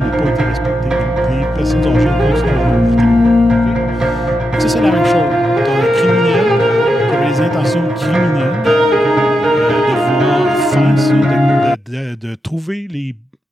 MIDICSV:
0, 0, Header, 1, 4, 480
1, 0, Start_track
1, 0, Tempo, 516796
1, 358, Time_signature, 4, 2, 24, 8
1, 10912, End_track
2, 0, Start_track
2, 0, Title_t, "Horsehead fiddle"
2, 0, Program_c, 0, 110
2, 0, Note_on_c, 0, 63, 80
2, 676, Note_off_c, 0, 63, 0
2, 1435, Note_on_c, 0, 63, 86
2, 1909, Note_on_c, 0, 65, 84
2, 1923, Note_off_c, 0, 63, 0
2, 2036, Note_on_c, 0, 68, 88
2, 2050, Note_off_c, 0, 65, 0
2, 2163, Note_on_c, 0, 70, 75
2, 2177, Note_off_c, 0, 68, 0
2, 2264, Note_on_c, 0, 68, 78
2, 2278, Note_off_c, 0, 70, 0
2, 2391, Note_on_c, 0, 65, 84
2, 2405, Note_off_c, 0, 68, 0
2, 2510, Note_on_c, 0, 58, 85
2, 2524, Note_off_c, 0, 65, 0
2, 3793, Note_off_c, 0, 58, 0
2, 4227, Note_on_c, 0, 63, 93
2, 4470, Note_on_c, 0, 65, 101
2, 4484, Note_off_c, 0, 63, 0
2, 4923, Note_off_c, 0, 65, 0
2, 4929, Note_on_c, 0, 65, 85
2, 5168, Note_on_c, 0, 68, 103
2, 5182, Note_off_c, 0, 65, 0
2, 5409, Note_on_c, 0, 70, 103
2, 5423, Note_off_c, 0, 68, 0
2, 5888, Note_on_c, 0, 68, 98
2, 5902, Note_off_c, 0, 70, 0
2, 6127, Note_off_c, 0, 68, 0
2, 6133, Note_on_c, 0, 70, 90
2, 6381, Note_on_c, 0, 68, 87
2, 6395, Note_off_c, 0, 70, 0
2, 6603, Note_on_c, 0, 65, 88
2, 6617, Note_off_c, 0, 68, 0
2, 6833, Note_on_c, 0, 63, 79
2, 6847, Note_off_c, 0, 65, 0
2, 7798, Note_off_c, 0, 63, 0
2, 8039, Note_on_c, 0, 70, 108
2, 8283, Note_on_c, 0, 68, 93
2, 8297, Note_off_c, 0, 70, 0
2, 8763, Note_on_c, 0, 70, 94
2, 8777, Note_off_c, 0, 68, 0
2, 8936, Note_off_c, 0, 70, 0
2, 8936, Note_on_c, 0, 70, 78
2, 8992, Note_on_c, 0, 68, 98
2, 9006, Note_off_c, 0, 70, 0
2, 9233, Note_on_c, 0, 65, 102
2, 9247, Note_off_c, 0, 68, 0
2, 9947, Note_on_c, 0, 63, 97
2, 9961, Note_off_c, 0, 65, 0
2, 10438, Note_on_c, 0, 65, 97
2, 10452, Note_off_c, 0, 63, 0
2, 10912, Note_off_c, 0, 65, 0
2, 10912, End_track
3, 0, Start_track
3, 0, Title_t, "Lute"
3, 0, Program_c, 1, 24
3, 115, Note_on_c, 1, 46, 75
3, 124, Note_on_c, 1, 53, 83
3, 212, Note_off_c, 1, 46, 0
3, 217, Note_off_c, 1, 53, 0
3, 236, Note_on_c, 1, 46, 77
3, 243, Note_on_c, 1, 53, 86
3, 333, Note_off_c, 1, 46, 0
3, 336, Note_off_c, 1, 53, 0
3, 356, Note_on_c, 1, 46, 98
3, 366, Note_on_c, 1, 53, 116
3, 550, Note_off_c, 1, 46, 0
3, 555, Note_off_c, 1, 53, 0
3, 595, Note_on_c, 1, 46, 68
3, 606, Note_on_c, 1, 53, 82
3, 790, Note_off_c, 1, 46, 0
3, 795, Note_off_c, 1, 53, 0
3, 840, Note_on_c, 1, 46, 102
3, 846, Note_on_c, 1, 53, 112
3, 1033, Note_off_c, 1, 46, 0
3, 1036, Note_off_c, 1, 53, 0
3, 1079, Note_on_c, 1, 46, 81
3, 1087, Note_on_c, 1, 53, 89
3, 1273, Note_off_c, 1, 46, 0
3, 1277, Note_off_c, 1, 53, 0
3, 1319, Note_on_c, 1, 46, 79
3, 1329, Note_on_c, 1, 53, 74
3, 1513, Note_off_c, 1, 46, 0
3, 1519, Note_off_c, 1, 53, 0
3, 1576, Note_on_c, 1, 46, 57
3, 1581, Note_on_c, 1, 53, 64
3, 1666, Note_off_c, 1, 46, 0
3, 1669, Note_off_c, 1, 53, 0
3, 1692, Note_on_c, 1, 46, 54
3, 1701, Note_on_c, 1, 53, 68
3, 1784, Note_off_c, 1, 46, 0
3, 1789, Note_off_c, 1, 53, 0
3, 1808, Note_on_c, 1, 46, 85
3, 1817, Note_on_c, 1, 53, 92
3, 1999, Note_off_c, 1, 46, 0
3, 2004, Note_off_c, 1, 53, 0
3, 2056, Note_on_c, 1, 46, 64
3, 2064, Note_on_c, 1, 53, 71
3, 2147, Note_off_c, 1, 46, 0
3, 2151, Note_off_c, 1, 53, 0
3, 2171, Note_on_c, 1, 46, 66
3, 2181, Note_on_c, 1, 53, 65
3, 2265, Note_off_c, 1, 46, 0
3, 2270, Note_off_c, 1, 53, 0
3, 2297, Note_on_c, 1, 46, 84
3, 2303, Note_on_c, 1, 53, 93
3, 2485, Note_off_c, 1, 46, 0
3, 2488, Note_off_c, 1, 53, 0
3, 2535, Note_on_c, 1, 46, 58
3, 2541, Note_on_c, 1, 53, 64
3, 2724, Note_off_c, 1, 46, 0
3, 2727, Note_off_c, 1, 53, 0
3, 2766, Note_on_c, 1, 46, 86
3, 2775, Note_on_c, 1, 53, 93
3, 2960, Note_off_c, 1, 46, 0
3, 2964, Note_off_c, 1, 53, 0
3, 3012, Note_on_c, 1, 46, 64
3, 3020, Note_on_c, 1, 53, 61
3, 3203, Note_off_c, 1, 46, 0
3, 3208, Note_off_c, 1, 53, 0
3, 3249, Note_on_c, 1, 46, 89
3, 3259, Note_on_c, 1, 53, 90
3, 3442, Note_off_c, 1, 46, 0
3, 3447, Note_off_c, 1, 53, 0
3, 3483, Note_on_c, 1, 46, 69
3, 3491, Note_on_c, 1, 53, 75
3, 3583, Note_off_c, 1, 46, 0
3, 3587, Note_off_c, 1, 53, 0
3, 3602, Note_on_c, 1, 46, 57
3, 3610, Note_on_c, 1, 53, 61
3, 3703, Note_off_c, 1, 46, 0
3, 3707, Note_off_c, 1, 53, 0
3, 3716, Note_on_c, 1, 46, 97
3, 3728, Note_on_c, 1, 53, 112
3, 3916, Note_off_c, 1, 46, 0
3, 3922, Note_off_c, 1, 53, 0
3, 3965, Note_on_c, 1, 46, 72
3, 3971, Note_on_c, 1, 53, 81
3, 4064, Note_off_c, 1, 46, 0
3, 4068, Note_off_c, 1, 53, 0
3, 4087, Note_on_c, 1, 46, 76
3, 4096, Note_on_c, 1, 53, 69
3, 4186, Note_off_c, 1, 46, 0
3, 4190, Note_off_c, 1, 53, 0
3, 4203, Note_on_c, 1, 46, 95
3, 4213, Note_on_c, 1, 53, 105
3, 4400, Note_off_c, 1, 46, 0
3, 4405, Note_off_c, 1, 53, 0
3, 4442, Note_on_c, 1, 46, 70
3, 4450, Note_on_c, 1, 53, 70
3, 4544, Note_off_c, 1, 46, 0
3, 4547, Note_off_c, 1, 53, 0
3, 4561, Note_on_c, 1, 46, 79
3, 4567, Note_on_c, 1, 53, 86
3, 4663, Note_off_c, 1, 46, 0
3, 4666, Note_off_c, 1, 53, 0
3, 4682, Note_on_c, 1, 46, 93
3, 4691, Note_on_c, 1, 53, 107
3, 4879, Note_off_c, 1, 46, 0
3, 4884, Note_off_c, 1, 53, 0
3, 4923, Note_on_c, 1, 46, 65
3, 4934, Note_on_c, 1, 53, 80
3, 5024, Note_off_c, 1, 46, 0
3, 5029, Note_off_c, 1, 53, 0
3, 5049, Note_on_c, 1, 46, 71
3, 5058, Note_on_c, 1, 53, 68
3, 5147, Note_off_c, 1, 46, 0
3, 5151, Note_off_c, 1, 53, 0
3, 5172, Note_on_c, 1, 46, 81
3, 5178, Note_on_c, 1, 53, 91
3, 5364, Note_off_c, 1, 46, 0
3, 5367, Note_off_c, 1, 53, 0
3, 5407, Note_on_c, 1, 46, 69
3, 5417, Note_on_c, 1, 53, 65
3, 5505, Note_off_c, 1, 46, 0
3, 5510, Note_off_c, 1, 53, 0
3, 5525, Note_on_c, 1, 46, 56
3, 5531, Note_on_c, 1, 53, 66
3, 5625, Note_off_c, 1, 46, 0
3, 5628, Note_off_c, 1, 53, 0
3, 5649, Note_on_c, 1, 46, 90
3, 5656, Note_on_c, 1, 53, 93
3, 5842, Note_off_c, 1, 46, 0
3, 5846, Note_off_c, 1, 53, 0
3, 5884, Note_on_c, 1, 46, 66
3, 5894, Note_on_c, 1, 53, 65
3, 5984, Note_off_c, 1, 46, 0
3, 5988, Note_off_c, 1, 53, 0
3, 6015, Note_on_c, 1, 46, 72
3, 6019, Note_on_c, 1, 53, 78
3, 6109, Note_off_c, 1, 46, 0
3, 6111, Note_off_c, 1, 53, 0
3, 6127, Note_on_c, 1, 46, 92
3, 6135, Note_on_c, 1, 53, 104
3, 6321, Note_off_c, 1, 46, 0
3, 6325, Note_off_c, 1, 53, 0
3, 6368, Note_on_c, 1, 46, 68
3, 6380, Note_on_c, 1, 53, 68
3, 6465, Note_off_c, 1, 46, 0
3, 6471, Note_off_c, 1, 53, 0
3, 6493, Note_on_c, 1, 46, 74
3, 6500, Note_on_c, 1, 53, 77
3, 6588, Note_off_c, 1, 46, 0
3, 6591, Note_off_c, 1, 53, 0
3, 6615, Note_on_c, 1, 46, 86
3, 6621, Note_on_c, 1, 53, 97
3, 6804, Note_off_c, 1, 46, 0
3, 6807, Note_off_c, 1, 53, 0
3, 6850, Note_on_c, 1, 46, 72
3, 6858, Note_on_c, 1, 53, 80
3, 6946, Note_off_c, 1, 46, 0
3, 6950, Note_off_c, 1, 53, 0
3, 6965, Note_on_c, 1, 46, 63
3, 6976, Note_on_c, 1, 53, 79
3, 7063, Note_off_c, 1, 46, 0
3, 7068, Note_off_c, 1, 53, 0
3, 7091, Note_on_c, 1, 46, 82
3, 7096, Note_on_c, 1, 53, 92
3, 7282, Note_off_c, 1, 46, 0
3, 7284, Note_off_c, 1, 53, 0
3, 7330, Note_on_c, 1, 46, 72
3, 7339, Note_on_c, 1, 53, 72
3, 7425, Note_off_c, 1, 46, 0
3, 7429, Note_off_c, 1, 53, 0
3, 7446, Note_on_c, 1, 46, 76
3, 7452, Note_on_c, 1, 53, 86
3, 7543, Note_off_c, 1, 46, 0
3, 7546, Note_off_c, 1, 53, 0
3, 7557, Note_on_c, 1, 46, 110
3, 7570, Note_on_c, 1, 53, 127
3, 7753, Note_off_c, 1, 46, 0
3, 7760, Note_off_c, 1, 53, 0
3, 7799, Note_on_c, 1, 46, 86
3, 7807, Note_on_c, 1, 53, 83
3, 7899, Note_off_c, 1, 46, 0
3, 7902, Note_off_c, 1, 53, 0
3, 7924, Note_on_c, 1, 46, 66
3, 7931, Note_on_c, 1, 53, 82
3, 8021, Note_off_c, 1, 46, 0
3, 8023, Note_off_c, 1, 53, 0
3, 8038, Note_on_c, 1, 56, 93
3, 8048, Note_on_c, 1, 63, 101
3, 8233, Note_off_c, 1, 56, 0
3, 8238, Note_off_c, 1, 63, 0
3, 8281, Note_on_c, 1, 56, 64
3, 8293, Note_on_c, 1, 63, 74
3, 8378, Note_off_c, 1, 56, 0
3, 8384, Note_off_c, 1, 63, 0
3, 8400, Note_on_c, 1, 56, 65
3, 8407, Note_on_c, 1, 63, 80
3, 8498, Note_off_c, 1, 56, 0
3, 8502, Note_off_c, 1, 63, 0
3, 8515, Note_on_c, 1, 56, 92
3, 8523, Note_on_c, 1, 63, 105
3, 8711, Note_off_c, 1, 56, 0
3, 8715, Note_off_c, 1, 63, 0
3, 8756, Note_on_c, 1, 56, 72
3, 8766, Note_on_c, 1, 63, 78
3, 8855, Note_off_c, 1, 56, 0
3, 8860, Note_off_c, 1, 63, 0
3, 8878, Note_on_c, 1, 56, 62
3, 8889, Note_on_c, 1, 63, 72
3, 8976, Note_off_c, 1, 56, 0
3, 8981, Note_off_c, 1, 63, 0
3, 9000, Note_on_c, 1, 56, 80
3, 9010, Note_on_c, 1, 63, 98
3, 9192, Note_off_c, 1, 56, 0
3, 9197, Note_off_c, 1, 63, 0
3, 9240, Note_on_c, 1, 56, 69
3, 9251, Note_on_c, 1, 63, 69
3, 9336, Note_off_c, 1, 56, 0
3, 9341, Note_off_c, 1, 63, 0
3, 9356, Note_on_c, 1, 56, 67
3, 9365, Note_on_c, 1, 63, 74
3, 9454, Note_off_c, 1, 56, 0
3, 9458, Note_off_c, 1, 63, 0
3, 9473, Note_on_c, 1, 56, 93
3, 9481, Note_on_c, 1, 63, 98
3, 9667, Note_off_c, 1, 56, 0
3, 9671, Note_off_c, 1, 63, 0
3, 9708, Note_on_c, 1, 56, 71
3, 9718, Note_on_c, 1, 63, 78
3, 9809, Note_off_c, 1, 56, 0
3, 9814, Note_off_c, 1, 63, 0
3, 9829, Note_on_c, 1, 56, 66
3, 9841, Note_on_c, 1, 63, 74
3, 9929, Note_off_c, 1, 56, 0
3, 9935, Note_off_c, 1, 63, 0
3, 9951, Note_on_c, 1, 49, 92
3, 9960, Note_on_c, 1, 56, 102
3, 10145, Note_off_c, 1, 49, 0
3, 10150, Note_off_c, 1, 56, 0
3, 10187, Note_on_c, 1, 49, 66
3, 10196, Note_on_c, 1, 56, 74
3, 10287, Note_off_c, 1, 49, 0
3, 10292, Note_off_c, 1, 56, 0
3, 10304, Note_on_c, 1, 49, 75
3, 10310, Note_on_c, 1, 56, 88
3, 10405, Note_off_c, 1, 49, 0
3, 10408, Note_off_c, 1, 56, 0
3, 10423, Note_on_c, 1, 49, 92
3, 10432, Note_on_c, 1, 56, 100
3, 10620, Note_off_c, 1, 49, 0
3, 10624, Note_off_c, 1, 56, 0
3, 10663, Note_on_c, 1, 49, 71
3, 10675, Note_on_c, 1, 56, 80
3, 10764, Note_off_c, 1, 49, 0
3, 10770, Note_off_c, 1, 56, 0
3, 10787, Note_on_c, 1, 49, 57
3, 10797, Note_on_c, 1, 56, 70
3, 10885, Note_off_c, 1, 49, 0
3, 10890, Note_off_c, 1, 56, 0
3, 10912, End_track
4, 0, Start_track
4, 0, Title_t, "Double bass"
4, 0, Program_c, 2, 43
4, 0, Note_on_c, 2, 34, 67
4, 357, Note_off_c, 2, 34, 0
4, 362, Note_on_c, 2, 34, 73
4, 4263, Note_off_c, 2, 34, 0
4, 10912, End_track
0, 0, End_of_file